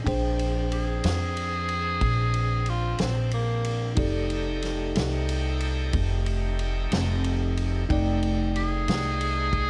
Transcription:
0.04 1.00 A#1 medium
0.04 3.94 C4 medium
0.04 3.93 D4 medium
0.04 3.94 D4 medium
0.04 3.94 G#4 medium
0.04 3.94 C5 medium
0.04 3.93 G5 medium
0.04 kick loud
0.04 ride medium
0.39 ride medium
0.72 2.71 G#4 loud
0.72 ride medium
1.04 1.98 F2 medium
1.04 snare loud
1.04 ride medium
1.37 ride medium
1.69 ride medium
2.01 2.95 A#1 medium
2.01 kick medium
2.01 ride medium
2.34 ride medium
2.66 3.00 F4 loud
2.66 ride medium
2.99 3.94 A#1 medium
2.99 3.32 C4 medium
2.99 snare loud
2.99 ride medium
3.31 3.96 A#3 loud
3.31 ride medium
3.65 ride medium
3.95 4.91 F1 medium
3.95 7.85 A3 medium
3.95 7.84 D#4 medium
3.95 7.84 G4 medium
3.95 7.85 G4 soft
3.95 7.85 A4 soft
3.95 7.86 D5 medium
3.95 kick loud
3.95 ride medium
4.30 ride medium
4.62 snare soft
4.62 ride medium
4.96 5.89 C2 medium
4.96 snare loud
4.96 ride medium
5.29 ride medium
5.60 ride medium
5.93 6.87 F1 medium
5.93 kick medium
5.93 ride medium
6.26 ride medium
6.59 ride medium
6.92 7.85 F1 medium
6.92 snare loud
6.92 ride medium
7.24 ride medium
7.57 ride medium
7.89 8.84 F1 medium
7.89 9.69 A3 medium
7.89 9.69 D#4 medium
7.89 9.69 D5 medium
7.89 9.69 G5 medium
7.89 kick loud
7.89 ride medium
8.23 ride medium
8.56 9.69 G#4 loud
8.56 ride medium
8.88 9.69 C2 medium
8.88 snare loud
8.88 ride medium
9.21 ride medium
9.53 kick medium
9.53 ride medium

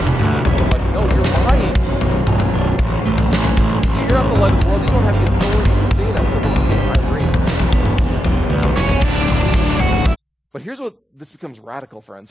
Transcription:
0.00 0.12 E1 medium
0.00 0.72 E3 medium
0.00 0.72 G3 medium
0.00 0.19 B3 medium
0.07 high tom medium
0.19 0.38 D2 medium
0.19 0.72 B3 medium
0.19 mid tom medium
0.45 0.64 E1 medium
0.45 0.72 E4 medium
0.45 floor tom medium
0.58 floor tom medium
0.71 0.90 B0 medium
0.71 1.24 B2 medium
0.71 kick loud
0.71 floor tom medium
0.97 1.16 B0 medium
0.97 1.74 F#2 medium
1.11 floor tom medium
1.24 1.42 B0 medium
1.24 2.00 B2 medium
1.24 snare medium
1.36 floor tom medium
1.49 1.68 B0 medium
1.49 2.26 F#3 medium
1.49 kick medium
1.75 1.93 B0 medium
1.75 2.79 F#2 medium
1.75 kick loud
1.75 floor tom medium
2.01 2.20 B0 medium
2.01 2.79 B2 medium
2.01 floor tom medium
2.27 2.46 B0 medium
2.27 2.79 F#3 medium
2.27 mid tom medium
2.40 floor tom medium
2.53 2.72 B0 medium
2.53 2.79 D4 medium
2.79 2.97 A1 medium
2.79 4.09 A2 medium
2.79 kick loud
2.79 floor tom medium
3.05 3.23 A1 medium
3.05 3.82 A3 medium
3.18 floor tom medium
3.30 3.49 A1 medium
3.30 4.08 C#4 medium
3.30 snare medium
3.45 floor tom medium
3.57 3.76 A1 medium
3.57 4.34 E4 medium
3.57 kick medium
3.83 4.01 A1 medium
3.83 4.61 A3 medium
3.83 kick loud
3.83 floor tom medium
4.09 4.27 A1 medium
4.09 4.61 C#4 medium
4.09 floor tom medium
4.35 4.53 G1 medium
4.35 4.61 E4 medium
4.35 mid tom medium
4.49 floor tom medium
4.61 4.80 G1 medium
4.61 4.86 G2 medium
4.61 kick loud
4.87 5.05 G1 medium
4.87 6.17 G2 medium
4.87 floor tom medium
5.12 5.31 G1 medium
5.12 5.90 G3 medium
5.27 floor tom medium
5.39 5.58 G1 medium
5.39 6.16 B3 medium
5.39 snare medium
5.53 floor tom medium
5.65 5.84 G1 medium
5.65 6.42 D4 medium
5.65 kick medium
5.91 6.09 G1 medium
5.91 6.95 G3 medium
5.91 kick loud
5.91 floor tom medium
6.16 6.35 G1 medium
6.16 6.95 B3 medium
6.16 floor tom medium
6.43 6.61 G1 medium
6.43 6.95 D4 medium
6.43 mid tom medium
6.56 floor tom medium
6.69 6.87 G1 medium
6.69 6.95 G4 medium
6.95 7.13 E1 medium
6.95 8.25 E2 medium
6.95 kick loud
6.95 floor tom medium
7.20 7.39 E1 medium
7.20 7.98 E3 medium
7.34 floor tom medium
7.45 7.64 E1 medium
7.45 8.24 G3 medium
7.45 snare medium
7.59 floor tom medium
7.72 7.91 E1 medium
7.72 8.50 B3 medium
7.72 kick medium
7.85 mid tom medium
7.98 8.17 E1 medium
7.98 9.02 E3 medium
7.98 kick loud
7.98 floor tom medium
8.24 8.42 E1 medium
8.24 9.03 G3 medium
8.24 floor tom medium
8.49 8.68 D2 medium
8.49 9.03 B3 medium
8.63 floor tom medium
8.76 8.94 E1 medium
8.76 9.01 C#4 medium
8.76 9.03 E4 medium
8.76 9.03 C#5 medium
8.76 snare medium
8.89 floor tom medium
9.01 9.24 D1 medium
9.01 10.16 D2 medium
9.01 10.16 A2 medium
9.01 10.16 D3 loud
9.01 10.16 F#3 medium
9.01 10.16 A3 medium
9.01 10.16 D4 loud
9.01 9.77 D4 medium
9.01 9.83 D5 medium
9.01 kick loud
9.01 floor tom medium
9.01 crash loud
9.28 9.51 D1 medium
9.28 10.16 A2 medium
9.28 floor tom medium
9.41 floor tom medium
9.54 9.98 D1 medium
9.54 10.16 F#3 medium
9.54 kick loud
9.54 snare medium
9.79 10.16 A3 medium
9.79 10.04 F#4 medium
9.79 10.06 F#5 medium
9.79 floor tom medium
9.93 floor tom medium
10.05 10.16 F#1 medium
10.05 10.16 D3 medium
10.05 10.14 E4 medium
10.05 10.13 E5 medium
10.05 kick loud
10.05 floor tom medium

